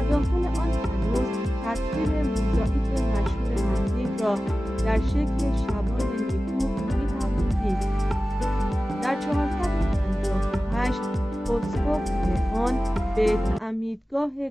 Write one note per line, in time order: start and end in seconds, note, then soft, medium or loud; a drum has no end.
0.00 0.77 A1 medium
0.00 1.12 G3 loud
0.00 1.13 A3 medium
0.00 6.90 A3 medium
0.00 1.14 C4 medium
0.00 1.15 E4 medium
0.00 8.86 E4 medium
0.00 1.12 A4 loud
0.00 13.59 A4 medium
0.00 1.16 C5 loud
0.00 6.90 C5 medium
0.11 0.23 C4 loud
0.11 djembe slap soft
0.11 djembe tone soft
0.11 low conga medium
0.11 djembe bass loud
0.11 shaker soft
0.23 0.52 G3 medium
0.23 kick loud
0.23 shaker soft
0.43 shaker soft
0.54 0.71 E4 loud
0.54 shaker medium
0.73 shaker soft
0.84 1.22 A1 loud
0.84 0.94 G3 medium
0.84 kick loud
0.84 cross-stick medium
0.84 shaker soft
1.02 low conga medium
1.02 shaker soft
1.12 2.01 G3 medium
1.12 2.02 A3 medium
1.12 2.02 C4 medium
1.12 2.03 E4 medium
1.12 1.30 G4 loud
1.12 djembe slap medium
1.12 shaker medium
1.16 2.03 C5 loud
1.32 1.44 G3 loud
1.32 shaker soft
1.45 kick loud
1.45 shaker soft
1.62 1.91 C4 medium
1.62 djembe slap soft
1.62 djembe tone soft
1.62 shaker soft
1.74 1.86 E1 medium
1.74 shaker medium
1.93 2.21 G3 medium
1.93 djembe slap medium
1.93 djembe tone medium
1.93 low conga medium
1.93 shaker soft
2.03 2.27 A1 medium
2.03 3.53 G3 loud
2.03 3.53 A3 medium
2.03 3.54 C4 medium
2.03 3.54 E4 medium
2.03 3.55 A4 loud
2.03 kick loud
2.03 shaker soft
2.23 2.52 G3 medium
2.23 djembe tone medium
2.23 shaker soft
2.35 3.76 A1 medium
2.35 shaker medium
2.53 2.65 C4 loud
2.53 djembe tone soft
2.53 low conga medium
2.53 djembe bass loud
2.53 shaker soft
2.66 2.95 G3 medium
2.66 kick loud
2.66 shaker soft
2.85 shaker soft
2.96 3.13 E4 medium
2.96 shaker medium
3.15 shaker soft
3.26 3.36 G3 medium
3.26 kick loud
3.26 cross-stick medium
3.26 djembe slap soft
3.26 shaker soft
3.45 shaker soft
3.55 4.44 G3 medium
3.55 4.44 A3 medium
3.55 4.45 C4 medium
3.55 4.45 E4 medium
3.55 3.73 G4 loud
3.55 4.46 C5 loud
3.55 shaker medium
3.75 3.83 G1 medium
3.75 3.86 G3 loud
3.75 shaker soft
3.87 kick loud
3.87 shaker soft
4.05 4.33 C4 medium
4.05 low conga medium
4.05 shaker soft
4.18 shaker medium
4.35 4.64 G3 medium
4.35 djembe slap soft
4.35 shaker soft
4.46 5.95 G3 loud
4.46 5.96 A3 medium
4.46 5.96 C4 medium
4.46 5.97 E4 medium
4.46 kick loud
4.46 shaker soft
4.50 5.97 A4 loud
4.65 4.94 G3 medium
4.65 djembe tone medium
4.65 djembe bass medium
4.65 shaker soft
4.78 5.62 A1 medium
4.78 shaker medium
4.96 5.08 C4 loud
4.96 djembe slap soft
4.96 djembe tone soft
4.96 low conga medium
4.96 djembe bass loud
4.96 shaker soft
5.08 5.37 G3 medium
5.08 kick loud
5.08 shaker soft
5.27 shaker soft
5.38 5.55 E4 loud
5.38 shaker medium
5.57 shaker soft
5.69 6.07 A1 medium
5.69 5.79 G3 medium
5.69 kick loud
5.69 cross-stick medium
5.69 shaker soft
5.87 low conga medium
5.87 shaker soft
5.97 6.86 G3 medium
5.97 6.86 A3 medium
5.97 6.87 C4 medium
5.97 6.87 E4 medium
5.97 6.09 C5 loud
5.97 djembe slap medium
5.97 shaker medium
6.01 6.88 C5 loud
6.17 6.28 C4 medium
6.17 shaker soft
6.29 6.40 G3 medium
6.29 kick loud
6.29 shaker soft
6.47 6.58 E4 loud
6.47 djembe slap soft
6.47 djembe tone soft
6.47 shaker soft
6.59 6.71 E1 medium
6.59 6.77 E4 medium
6.59 shaker medium
6.77 6.89 A3 medium
6.77 djembe slap soft
6.77 djembe tone medium
6.77 low conga medium
6.77 shaker soft
6.88 7.12 G1 loud
6.88 11.75 G3 medium
6.88 8.37 B3 loud
6.88 8.38 D4 medium
6.88 kick loud
6.88 shaker soft
6.92 8.39 G4 loud
7.08 7.36 G3 medium
7.08 djembe tone medium
7.08 shaker soft
7.20 8.61 G1 medium
7.20 7.28 D5 medium
7.20 shaker medium
7.37 12.69 D4 medium
7.37 7.45 G4 medium
7.37 djembe tone soft
7.37 djembe bass loud
7.37 low conga medium
7.37 shaker soft
7.50 7.80 G3 medium
7.50 8.13 G5 loud
7.50 kick loud
7.50 shaker soft
7.69 shaker soft
7.81 7.98 G4 loud
7.81 shaker medium
7.99 shaker soft
8.07 8.21 G3 medium
8.07 11.75 B4 medium
8.07 kick loud
8.07 cross-stick medium
8.07 djembe slap soft
8.11 8.71 A5 loud
8.11 shaker soft
8.30 shaker soft
8.40 9.28 B3 medium
8.40 9.29 D4 medium
8.40 9.30 A4 loud
8.40 8.58 B4 loud
8.40 shaker medium
8.59 8.67 E1 loud
8.59 8.71 G3 loud
8.59 shaker soft
8.72 9.28 G5 loud
8.72 kick loud
8.72 shaker soft
8.90 9.18 D4 medium
8.90 low conga medium
8.90 shaker soft
9.03 shaker medium
9.20 9.48 G3 medium
9.20 djembe slap soft
9.20 shaker soft
9.30 10.80 B3 medium
9.30 10.81 D4 medium
9.30 10.82 G4 loud
9.30 9.64 G5 loud
9.30 kick loud
9.30 shaker soft
9.50 9.79 G3 medium
9.50 djembe tone medium
9.50 djembe bass medium
9.50 shaker soft
9.62 10.47 G1 medium
9.62 9.95 E5 medium
9.62 shaker medium
9.81 9.88 G4 medium
9.81 djembe slap soft
9.81 djembe tone soft
9.81 low conga medium
9.81 djembe bass loud
9.81 shaker soft
9.93 10.22 G3 medium
9.93 10.84 D5 medium
9.93 kick loud
9.93 shaker soft
10.12 shaker soft
10.23 10.40 G4 loud
10.23 shaker medium
10.42 shaker soft
10.53 10.92 G1 loud
10.53 10.64 G3 medium
10.53 kick loud
10.53 cross-stick medium
10.53 shaker soft
10.72 low conga medium
10.72 shaker soft
10.82 11.71 B3 medium
10.82 11.72 D4 medium
10.82 11.73 A4 loud
10.82 11.00 B4 loud
10.82 djembe slap medium
10.82 shaker medium
11.02 11.13 G3 loud
11.02 shaker soft
11.14 kick loud
11.14 shaker soft
11.32 11.60 D4 medium
11.32 djembe slap soft
11.32 djembe tone soft
11.32 shaker soft
11.44 11.56 D1 medium
11.44 shaker medium
11.62 11.75 G3 medium
11.62 djembe slap soft
11.62 djembe tone medium
11.62 low conga medium
11.62 shaker soft
11.73 11.97 F1 loud
11.73 13.22 F3 loud
11.73 13.59 F3 medium
11.73 13.23 A3 medium
11.73 13.23 C4 loud
11.73 13.24 E4 medium
11.73 13.24 G4 loud
11.73 12.92 G5 loud
11.73 kick loud
11.73 shaker soft
11.93 12.21 G3 medium
11.93 djembe tone medium
11.93 shaker soft
12.05 13.46 F1 medium
12.05 shaker medium
12.15 13.59 C4 medium
12.23 12.30 E4 medium
12.23 djembe tone soft
12.23 low conga medium
12.23 djembe bass medium
12.23 shaker soft
12.35 12.64 G3 medium
12.35 kick loud
12.35 shaker soft
12.43 13.59 G4 medium
12.55 shaker soft
12.65 12.83 E4 loud
12.65 shaker medium
12.85 shaker soft
12.96 13.06 G3 medium
12.96 13.58 F5 loud
12.96 kick loud
12.96 cross-stick medium
12.96 djembe slap medium
12.96 shaker soft
13.15 shaker soft
13.24 13.59 F3 medium
13.24 13.59 A3 medium
13.24 13.59 C4 medium
13.24 13.42 F4 loud
13.24 13.59 A4 loud
13.24 13.59 G5 medium
13.24 shaker medium
13.44 13.52 C2 loud
13.44 13.56 G3 loud
13.44 shaker soft